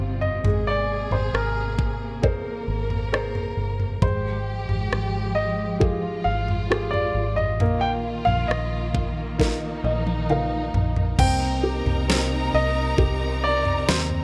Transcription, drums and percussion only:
0.22 floor tom
0.45 floor tom
1.11 floor tom
1.35 cross-stick
1.79 kick
2.23 kick, floor tom
2.90 floor tom
3.14 cross-stick
3.35 floor tom
3.80 floor tom
4.02 kick, floor tom
4.69 floor tom
4.93 cross-stick
5.81 kick, floor tom
6.48 floor tom
6.72 cross-stick
6.94 floor tom
7.38 floor tom
7.60 floor tom
8.27 floor tom
8.51 cross-stick
8.95 kick, floor tom
9.40 kick, snare
9.84 high tom
10.07 high tom
10.29 mid tom
10.74 floor tom
10.96 floor tom
11.19 kick, floor tom, crash
11.86 floor tom
12.10 snare
12.98 kick, floor tom
13.65 floor tom
13.89 snare
14.10 floor tom

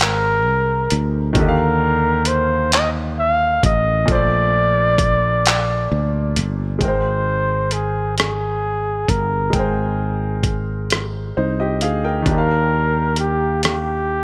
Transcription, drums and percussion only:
0.00 clap, closed hi-hat
0.90 closed hi-hat
1.35 kick, closed hi-hat
2.25 closed hi-hat
2.72 clap, closed hi-hat
3.63 kick, closed hi-hat
4.08 kick, closed hi-hat
4.98 kick, closed hi-hat
5.46 clap, closed hi-hat
6.36 closed hi-hat
6.81 kick, closed hi-hat
7.71 closed hi-hat
8.18 cross-stick, closed hi-hat
9.08 kick, closed hi-hat
9.53 kick, closed hi-hat
10.43 kick, closed hi-hat
10.90 cross-stick, closed hi-hat
11.81 closed hi-hat
12.26 kick, closed hi-hat
13.16 closed hi-hat
13.63 cross-stick, closed hi-hat

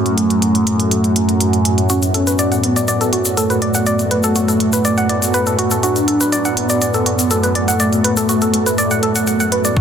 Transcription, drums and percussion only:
0.06 closed hi-hat
0.18 closed hi-hat
0.30 closed hi-hat
0.42 closed hi-hat
0.55 closed hi-hat
0.67 closed hi-hat
0.80 closed hi-hat
0.91 closed hi-hat
1.04 closed hi-hat
1.16 closed hi-hat
1.29 closed hi-hat
1.41 closed hi-hat
1.53 closed hi-hat
1.65 closed hi-hat
1.78 closed hi-hat
1.90 closed hi-hat, shaker
2.02 closed hi-hat, shaker
2.14 closed hi-hat
2.27 closed hi-hat, shaker
2.39 closed hi-hat, shaker
2.52 closed hi-hat, shaker
2.64 closed hi-hat
2.76 closed hi-hat, shaker
2.88 closed hi-hat, shaker
3.01 closed hi-hat, shaker
3.13 closed hi-hat
3.25 closed hi-hat, shaker
3.37 closed hi-hat, shaker
3.50 closed hi-hat, shaker
3.62 closed hi-hat
3.74 closed hi-hat, shaker
3.86 closed hi-hat, shaker
3.99 closed hi-hat, shaker
4.11 closed hi-hat
4.23 closed hi-hat, shaker
4.35 closed hi-hat, shaker
4.48 closed hi-hat, shaker
4.60 closed hi-hat
4.73 closed hi-hat, shaker
4.85 closed hi-hat, shaker
4.97 closed hi-hat, shaker
5.09 closed hi-hat
5.22 closed hi-hat, shaker
5.34 closed hi-hat, shaker
5.46 closed hi-hat, shaker
5.59 closed hi-hat
5.71 closed hi-hat, shaker
5.83 closed hi-hat, shaker
5.96 closed hi-hat, shaker
6.08 closed hi-hat
6.21 closed hi-hat, shaker
6.32 closed hi-hat, shaker
6.45 closed hi-hat, shaker
6.57 closed hi-hat
6.69 closed hi-hat, shaker
6.81 closed hi-hat, shaker
6.94 closed hi-hat, shaker
7.06 closed hi-hat
7.19 closed hi-hat, shaker
7.31 closed hi-hat, shaker
7.43 closed hi-hat, shaker
7.55 closed hi-hat
7.68 closed hi-hat, shaker
7.80 closed hi-hat, shaker
7.93 closed hi-hat, shaker
8.04 closed hi-hat
8.17 closed hi-hat, shaker
8.29 closed hi-hat, shaker
8.42 closed hi-hat, shaker
8.54 closed hi-hat
8.66 closed hi-hat, shaker
8.78 closed hi-hat, shaker
8.91 closed hi-hat, shaker
9.03 closed hi-hat
9.16 closed hi-hat, shaker
9.27 closed hi-hat, shaker
9.40 closed hi-hat, shaker
9.52 closed hi-hat
9.65 closed hi-hat, shaker
9.77 kick, closed hi-hat

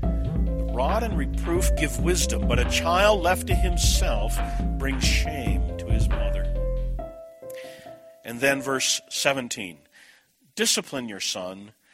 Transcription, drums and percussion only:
0.03 kick, closed hi-hat
0.25 closed hi-hat
0.36 kick
0.47 closed hi-hat
0.68 closed hi-hat, open hi-hat
0.74 closed hi-hat
0.79 closed hi-hat
0.85 closed hi-hat
0.90 clap, closed hi-hat
1.12 kick, closed hi-hat
1.34 closed hi-hat
1.44 clap
1.55 kick, closed hi-hat
1.77 closed hi-hat
1.99 kick, closed hi-hat
2.21 closed hi-hat
2.42 kick, closed hi-hat
2.53 kick
2.64 clap, closed hi-hat
2.86 closed hi-hat
3.08 closed hi-hat
3.29 closed hi-hat
3.51 kick, closed hi-hat
3.72 closed hi-hat
3.84 kick
3.94 closed hi-hat
4.16 closed hi-hat, open hi-hat
4.22 closed hi-hat
4.27 closed hi-hat
4.32 closed hi-hat
4.38 clap, closed hi-hat
4.60 kick, closed hi-hat
4.81 closed hi-hat
4.92 clap
5.03 kick, closed hi-hat
5.25 closed hi-hat
5.46 kick, closed hi-hat
5.68 closed hi-hat
5.90 kick, closed hi-hat
6.01 kick, closed hi-hat
6.12 clap, closed hi-hat
6.34 closed hi-hat
6.44 closed hi-hat
6.55 closed hi-hat
6.77 open hi-hat

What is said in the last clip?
The rod and reproof give wisdom, but a child left to himself brings shame to his mother. And then verse 17 Discipline your son,